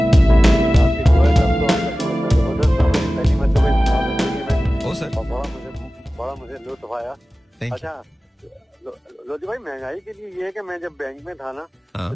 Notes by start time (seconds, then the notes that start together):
Already playing: C3 G3 A3 B3 E4
0.13 A1 E5, kick, closed hi-hat
0.29 C3 G3 A3 B3 E4
0.44 snare, clap, closed hi-hat
0.74 kick, closed hi-hat
1.06 D2 D3 F3 A3 C4 E4 F5, kick, closed hi-hat
1.24 snare
1.36 C2 D3 E3 F3 A3 C4, kick, closed hi-hat
1.69 snare, clap, closed hi-hat
1.99 D3 F3 A3 C4 E4 D5, closed hi-hat
2.30 kick, closed hi-hat
2.61 C5, kick, closed hi-hat
2.79 E2 D3 F3 A3 C4 E4, kick
2.94 snare, clap, closed hi-hat
3.25 kick, closed hi-hat
3.42 G1
3.55 A1 C3 G3 A3 B3 E4 G5, kick, closed hi-hat
3.86 C3 G3 A3 B3 E4, closed hi-hat
4.19 snare, clap, closed hi-hat
4.48 C3 G3 A3 B3 E4 E5, kick, closed hi-hat
4.65 kick
4.81 closed hi-hat
5.11 A1 E5, kick, closed hi-hat
5.29 C3 G3 A3 B3 E4
5.44 snare, clap, closed hi-hat
5.75 kick, closed hi-hat
6.06 D2 D3 F3 A3 C4 E4 F5, kick, closed hi-hat
6.24 snare
6.36 C2 D3 E3 F3 A3 C4, kick, closed hi-hat
6.56 closed hi-hat
6.69 snare, clap, closed hi-hat
6.98 D3 F3 A3 C4 E4 D5, closed hi-hat
7.30 kick, closed hi-hat
7.63 C5, kick, closed hi-hat
7.79 D2 D3 F3 A3 C4 E4, kick
7.94 snare, clap, closed hi-hat
8.11 D2, closed hi-hat
8.25 C2, kick, closed hi-hat
8.44 closed hi-hat